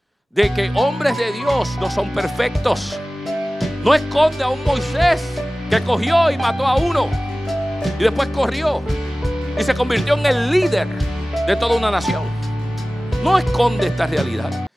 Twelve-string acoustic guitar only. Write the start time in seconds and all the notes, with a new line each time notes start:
0.43 B2 F#3 B3 D4 F#4
1.15 F#3 B3 D4 F#4
1.50 B2 F#3 B3 D4
2.21 D4 F#4
2.25 B3
2.55 G2 D3 G3 B3 D4 G4
3.26 G3 B3 D4 G4
3.62 G2 D3 G3 B3 D4 G4
4.31 G3 B3 D4 G4
4.66 B2 F#3 B3 D4 F#4
4.83 B3 D4 F#4
5.20 B3 D4 F#4
5.37 F#3 B3 D4 F#4
5.73 B2 F#3 B3 D4 F#4
5.92 B3 D4 F#4
6.25 B3 D4 F#4
6.42 F#3 B3 D4
6.77 G2 D3 G3 B3 D4 G4
6.95 G3 B3 D4 G4
7.29 G3 B3 D4 G4
7.45 G3 B3 D4 G4
7.81 G2 D3 G3 B3 D4 G4
7.99 G3 B3 D4 G4
8.34 G3 B3 D4 G4
8.54 G3 B3 D4 G4
8.89 D3 F#3 A3 D4 F#4
9.05 A3 D4 F#4
9.41 A3 D4 F#4
9.60 F#3 A3 D4 F#4
9.95 D3 F#3 A3 D4 F#4
10.12 A3 D4 F#4
10.49 A3 D4 F#4
10.66 F#3 A3 D4 F#4
11.02 D3 F#3 A3 D4 F#4
11.18 A3 D4 F#4
11.54 A3 D4 F#4
11.70 F#3 A3 D4 F#4
12.06 D3 F#3 A3 D4 F#4
12.23 A3 D4 F#4
12.59 D4 F#4
12.63 A3
12.77 F#3 A3 D4 F#4
13.12 B2 F#3 B3 D4 F#4
13.28 B3 D4 F#4
13.62 B3 D4 F#4
13.81 F#3 B3 D4
13.85 F#4
14.16 B2 F#3 B3 D4 F#4
14.35 B3 D4 F#4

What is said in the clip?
De que hombres de Dios no son perfectos. No esconde a un Moisés que cogió y mató a uno y después corrió y se convirtió en el líder de toda una nación. No esconde esta realidad.